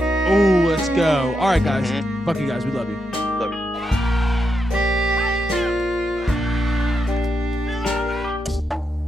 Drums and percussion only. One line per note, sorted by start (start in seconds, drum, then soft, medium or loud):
0.77 snare medium
0.77 closed hi-hat soft
1.55 kick medium
1.55 closed hi-hat soft
2.34 closed hi-hat soft
3.13 snare medium
3.13 closed hi-hat soft
3.91 kick medium
3.91 closed hi-hat soft
4.70 closed hi-hat medium
5.49 snare medium
5.49 closed hi-hat medium
6.28 kick medium
6.28 closed hi-hat soft
7.07 closed hi-hat soft
7.85 snare medium
7.85 closed hi-hat soft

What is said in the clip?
Oh, let's go. All right, guys. Mhm. Fuck you guys. We love you. Love you. How you feeling? Feel all right?